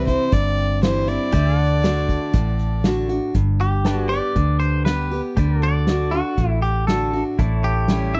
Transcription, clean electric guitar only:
0, 0, Header, 1, 2, 480
1, 0, Start_track
1, 0, Key_signature, 1, "major"
1, 0, Tempo, 504202
1, 1268, Time_signature, 4, 2, 24, 8
1, 7804, End_track
2, 0, Start_track
2, 0, Title_t, "Clean electric guitar"
2, 0, Program_c, 0, 27
2, 3435, Note_on_c, 0, 67, 82
2, 3768, Note_off_c, 0, 67, 0
2, 3768, Note_on_c, 0, 66, 82
2, 3879, Note_off_c, 0, 66, 0
2, 3894, Note_on_c, 0, 74, 102
2, 4348, Note_off_c, 0, 74, 0
2, 4375, Note_on_c, 0, 72, 87
2, 4614, Note_off_c, 0, 72, 0
2, 4618, Note_on_c, 0, 71, 70
2, 4958, Note_off_c, 0, 71, 0
2, 5363, Note_on_c, 0, 74, 96
2, 5819, Note_on_c, 0, 66, 87
2, 5851, Note_off_c, 0, 74, 0
2, 6271, Note_off_c, 0, 66, 0
2, 6305, Note_on_c, 0, 67, 79
2, 6531, Note_off_c, 0, 67, 0
2, 6542, Note_on_c, 0, 69, 67
2, 6881, Note_off_c, 0, 69, 0
2, 7275, Note_on_c, 0, 67, 81
2, 7755, Note_on_c, 0, 76, 95
2, 7768, Note_off_c, 0, 67, 0
2, 7804, Note_off_c, 0, 76, 0
2, 7804, End_track
0, 0, End_of_file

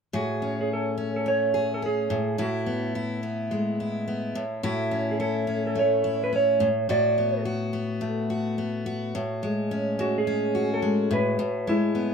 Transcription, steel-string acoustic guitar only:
0, 0, Header, 1, 2, 480
1, 0, Start_track
1, 0, Key_signature, 3, "major"
1, 0, Tempo, 562852
1, 113, Time_signature, 4, 2, 24, 8
1, 10351, End_track
2, 0, Start_track
2, 0, Title_t, "Steel-string acoustic guitar"
2, 0, Program_c, 0, 25
2, 114, Note_on_c, 0, 45, 68
2, 118, Note_on_c, 0, 68, 58
2, 358, Note_on_c, 0, 61, 44
2, 822, Note_off_c, 0, 61, 0
2, 832, Note_on_c, 0, 61, 47
2, 1073, Note_on_c, 0, 57, 50
2, 1099, Note_off_c, 0, 68, 0
2, 1313, Note_on_c, 0, 68, 50
2, 1545, Note_off_c, 0, 61, 0
2, 1555, Note_on_c, 0, 61, 44
2, 1781, Note_off_c, 0, 45, 0
2, 1792, Note_on_c, 0, 45, 67
2, 1850, Note_off_c, 0, 57, 0
2, 1852, Note_off_c, 0, 61, 0
2, 2022, Note_off_c, 0, 45, 0
2, 2032, Note_on_c, 0, 45, 71
2, 2035, Note_off_c, 0, 68, 0
2, 2038, Note_on_c, 0, 64, 62
2, 2272, Note_on_c, 0, 59, 44
2, 2514, Note_off_c, 0, 64, 0
2, 2517, Note_on_c, 0, 64, 51
2, 2743, Note_off_c, 0, 59, 0
2, 2753, Note_on_c, 0, 59, 46
2, 2994, Note_on_c, 0, 56, 44
2, 3238, Note_off_c, 0, 64, 0
2, 3241, Note_on_c, 0, 64, 52
2, 3465, Note_off_c, 0, 59, 0
2, 3475, Note_on_c, 0, 59, 45
2, 3703, Note_off_c, 0, 45, 0
2, 3713, Note_on_c, 0, 45, 63
2, 3771, Note_off_c, 0, 56, 0
2, 3771, Note_off_c, 0, 59, 0
2, 3941, Note_off_c, 0, 45, 0
2, 3951, Note_on_c, 0, 45, 77
2, 3952, Note_off_c, 0, 64, 0
2, 3955, Note_on_c, 0, 64, 65
2, 4190, Note_on_c, 0, 61, 45
2, 4422, Note_off_c, 0, 64, 0
2, 4432, Note_on_c, 0, 64, 52
2, 4655, Note_off_c, 0, 61, 0
2, 4665, Note_on_c, 0, 61, 47
2, 4907, Note_on_c, 0, 57, 48
2, 5140, Note_off_c, 0, 64, 0
2, 5150, Note_on_c, 0, 64, 53
2, 5384, Note_off_c, 0, 61, 0
2, 5395, Note_on_c, 0, 61, 52
2, 5620, Note_off_c, 0, 45, 0
2, 5630, Note_on_c, 0, 45, 68
2, 5687, Note_off_c, 0, 57, 0
2, 5689, Note_off_c, 0, 64, 0
2, 5691, Note_off_c, 0, 61, 0
2, 5866, Note_off_c, 0, 45, 0
2, 5876, Note_on_c, 0, 45, 75
2, 5883, Note_on_c, 0, 66, 61
2, 6122, Note_on_c, 0, 59, 47
2, 6353, Note_off_c, 0, 66, 0
2, 6356, Note_on_c, 0, 66, 52
2, 6582, Note_off_c, 0, 59, 0
2, 6592, Note_on_c, 0, 59, 51
2, 6830, Note_on_c, 0, 57, 52
2, 7074, Note_off_c, 0, 66, 0
2, 7078, Note_on_c, 0, 66, 55
2, 7307, Note_off_c, 0, 59, 0
2, 7317, Note_on_c, 0, 59, 50
2, 7553, Note_off_c, 0, 66, 0
2, 7556, Note_on_c, 0, 66, 57
2, 7792, Note_off_c, 0, 45, 0
2, 7802, Note_on_c, 0, 45, 79
2, 7849, Note_off_c, 0, 57, 0
2, 7852, Note_off_c, 0, 59, 0
2, 8040, Note_on_c, 0, 56, 53
2, 8066, Note_off_c, 0, 66, 0
2, 8282, Note_on_c, 0, 61, 55
2, 8515, Note_off_c, 0, 56, 0
2, 8519, Note_on_c, 0, 56, 58
2, 8749, Note_off_c, 0, 61, 0
2, 8759, Note_on_c, 0, 61, 56
2, 8995, Note_on_c, 0, 66, 56
2, 9227, Note_off_c, 0, 56, 0
2, 9230, Note_on_c, 0, 56, 46
2, 9461, Note_off_c, 0, 45, 0
2, 9471, Note_on_c, 0, 45, 66
2, 9534, Note_off_c, 0, 61, 0
2, 9702, Note_off_c, 0, 45, 0
2, 9712, Note_on_c, 0, 45, 75
2, 9738, Note_off_c, 0, 56, 0
2, 9955, Note_on_c, 0, 56, 50
2, 9981, Note_off_c, 0, 66, 0
2, 10190, Note_on_c, 0, 59, 46
2, 10351, Note_off_c, 0, 45, 0
2, 10351, Note_off_c, 0, 56, 0
2, 10351, Note_off_c, 0, 59, 0
2, 10351, End_track
0, 0, End_of_file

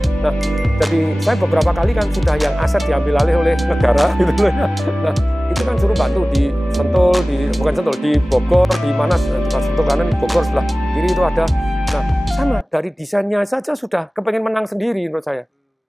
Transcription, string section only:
0, 0, Header, 1, 2, 480
1, 0, Start_track
1, 0, Key_signature, 0, "major"
1, 0, Tempo, 789474
1, 22, Time_signature, 4, 2, 24, 8
1, 7665, End_track
2, 0, Start_track
2, 0, Title_t, "String section"
2, 0, Program_c, 0, 48
2, 0, Note_on_c, 0, 55, 74
2, 26, Note_on_c, 0, 52, 80
2, 26, Note_on_c, 0, 62, 91
2, 1925, Note_off_c, 0, 52, 0
2, 1925, Note_off_c, 0, 62, 0
2, 1944, Note_on_c, 0, 48, 83
2, 1944, Note_on_c, 0, 64, 85
2, 1945, Note_on_c, 0, 71, 72
2, 3358, Note_off_c, 0, 55, 0
2, 3369, Note_off_c, 0, 48, 0
2, 3369, Note_off_c, 0, 64, 0
2, 3369, Note_off_c, 0, 71, 0
2, 3382, Note_on_c, 0, 56, 69
2, 3383, Note_on_c, 0, 49, 72
2, 3383, Note_on_c, 0, 58, 79
2, 3857, Note_off_c, 0, 56, 0
2, 3858, Note_off_c, 0, 49, 0
2, 3858, Note_off_c, 0, 58, 0
2, 3861, Note_on_c, 0, 57, 91
2, 3862, Note_on_c, 0, 55, 73
2, 3863, Note_on_c, 0, 60, 80
2, 5525, Note_off_c, 0, 57, 0
2, 5543, Note_on_c, 0, 53, 73
2, 6493, Note_off_c, 0, 53, 0
2, 6500, Note_on_c, 0, 53, 74
2, 7665, Note_off_c, 0, 53, 0
2, 7665, Note_off_c, 0, 55, 0
2, 7665, Note_off_c, 0, 60, 0
2, 7665, End_track
0, 0, End_of_file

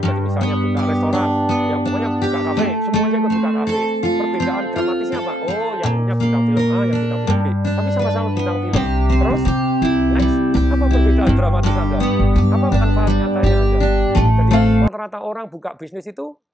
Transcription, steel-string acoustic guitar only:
0, 0, Header, 1, 2, 480
1, 0, Start_track
1, 0, Key_signature, 0, "major"
1, 0, Tempo, 724638
1, 26, Time_signature, 4, 2, 24, 8
1, 9854, End_track
2, 0, Start_track
2, 0, Title_t, "Steel-string acoustic guitar"
2, 0, Program_c, 0, 25
2, 0, Note_on_c, 0, 67, 58
2, 18, Note_on_c, 0, 43, 70
2, 270, Note_on_c, 0, 59, 52
2, 506, Note_off_c, 0, 67, 0
2, 509, Note_on_c, 0, 67, 56
2, 746, Note_on_c, 0, 62, 52
2, 978, Note_off_c, 0, 59, 0
2, 986, Note_on_c, 0, 59, 52
2, 1220, Note_off_c, 0, 62, 0
2, 1228, Note_on_c, 0, 62, 51
2, 1459, Note_off_c, 0, 67, 0
2, 1467, Note_on_c, 0, 67, 57
2, 1700, Note_on_c, 0, 57, 68
2, 1756, Note_off_c, 0, 43, 0
2, 1760, Note_off_c, 0, 59, 0
2, 1760, Note_off_c, 0, 67, 0
2, 1761, Note_off_c, 0, 62, 0
2, 1936, Note_off_c, 0, 57, 0
2, 1944, Note_on_c, 0, 57, 77
2, 2186, Note_on_c, 0, 60, 51
2, 2429, Note_on_c, 0, 69, 59
2, 2668, Note_on_c, 0, 65, 55
2, 2905, Note_off_c, 0, 60, 0
2, 2913, Note_on_c, 0, 60, 56
2, 3149, Note_off_c, 0, 65, 0
2, 3151, Note_on_c, 0, 65, 48
2, 3384, Note_off_c, 0, 69, 0
2, 3392, Note_on_c, 0, 69, 53
2, 3622, Note_off_c, 0, 60, 0
2, 3629, Note_on_c, 0, 60, 51
2, 3864, Note_on_c, 0, 46, 73
2, 3867, Note_off_c, 0, 57, 0
2, 3922, Note_off_c, 0, 60, 0
2, 3923, Note_off_c, 0, 65, 0
2, 3924, Note_off_c, 0, 69, 0
2, 4107, Note_on_c, 0, 58, 49
2, 4350, Note_on_c, 0, 70, 54
2, 4588, Note_on_c, 0, 62, 53
2, 4815, Note_off_c, 0, 46, 0
2, 4817, Note_on_c, 0, 43, 71
2, 4881, Note_off_c, 0, 58, 0
2, 4882, Note_off_c, 0, 62, 0
2, 4883, Note_off_c, 0, 70, 0
2, 5064, Note_on_c, 0, 62, 50
2, 5295, Note_on_c, 0, 71, 54
2, 5542, Note_on_c, 0, 59, 49
2, 5785, Note_on_c, 0, 48, 76
2, 5788, Note_off_c, 0, 71, 0
2, 5791, Note_on_c, 0, 67, 56
2, 5836, Note_off_c, 0, 43, 0
2, 5838, Note_off_c, 0, 59, 0
2, 5840, Note_off_c, 0, 62, 0
2, 6024, Note_on_c, 0, 60, 51
2, 6257, Note_off_c, 0, 67, 0
2, 6260, Note_on_c, 0, 67, 60
2, 6504, Note_on_c, 0, 64, 59
2, 6753, Note_on_c, 0, 55, 65
2, 6979, Note_off_c, 0, 67, 0
2, 6981, Note_on_c, 0, 67, 56
2, 7216, Note_off_c, 0, 64, 0
2, 7224, Note_on_c, 0, 64, 53
2, 7462, Note_on_c, 0, 43, 64
2, 7519, Note_off_c, 0, 60, 0
2, 7519, Note_off_c, 0, 64, 0
2, 7520, Note_off_c, 0, 48, 0
2, 7699, Note_off_c, 0, 43, 0
2, 7705, Note_on_c, 0, 43, 73
2, 7709, Note_off_c, 0, 67, 0
2, 7712, Note_on_c, 0, 67, 64
2, 7950, Note_on_c, 0, 59, 53
2, 8177, Note_off_c, 0, 67, 0
2, 8185, Note_on_c, 0, 67, 60
2, 8425, Note_on_c, 0, 62, 62
2, 8656, Note_off_c, 0, 55, 0
2, 8658, Note_on_c, 0, 55, 69
2, 8893, Note_off_c, 0, 67, 0
2, 8901, Note_on_c, 0, 67, 57
2, 9136, Note_off_c, 0, 62, 0
2, 9144, Note_on_c, 0, 62, 54
2, 9369, Note_off_c, 0, 55, 0
2, 9371, Note_on_c, 0, 57, 70
2, 9435, Note_off_c, 0, 67, 0
2, 9437, Note_off_c, 0, 43, 0
2, 9437, Note_off_c, 0, 62, 0
2, 9439, Note_off_c, 0, 59, 0
2, 9602, Note_off_c, 0, 57, 0
2, 9609, Note_on_c, 0, 57, 75
2, 9614, Note_on_c, 0, 69, 58
2, 9854, Note_off_c, 0, 57, 0
2, 9854, Note_off_c, 0, 69, 0
2, 9854, End_track
0, 0, End_of_file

